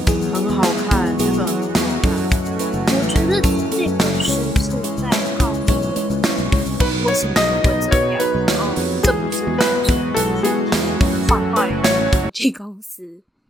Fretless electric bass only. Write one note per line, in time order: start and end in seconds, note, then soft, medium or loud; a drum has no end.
0.07 0.28 E2 loud
0.49 0.60 E2 medium
0.91 1.12 E2 medium
1.19 1.40 B1 medium
1.75 1.96 E2 loud
2.04 2.56 F#2 loud
2.74 2.84 F#1 medium
2.88 3.09 A1 medium
3.16 3.37 F#1 medium
3.44 3.65 F#2 loud
3.86 3.96 F#2 medium
4.00 4.21 F#1 medium
4.28 4.49 C#2 loud
4.56 4.77 C#2 loud
4.98 5.08 C#2 medium
5.40 5.61 C#2 medium
5.68 5.89 B1 loud
5.96 muted fretless electric bass stroke soft
6.10 6.21 C#2 medium
6.38 6.49 B1 medium
6.53 6.63 C#2 medium
6.66 6.77 C2 medium
6.80 7.12 B1 loud
7.23 7.33 C#2 medium
7.37 7.57 B1 medium
7.65 7.85 B1 loud
7.92 8.13 B2 loud
8.35 8.45 B1 medium
8.49 8.70 D#2 medium
8.77 8.98 F2 loud
9.04 9.25 E2 loud
9.47 9.57 E2 loud
9.88 10.10 E2 loud
10.17 10.38 B1 loud
10.73 10.94 E2 loud
11.01 11.53 F#2 loud
11.70 11.81 F#1 medium
11.85 12.06 A1 loud
12.12 12.29 F#1 loud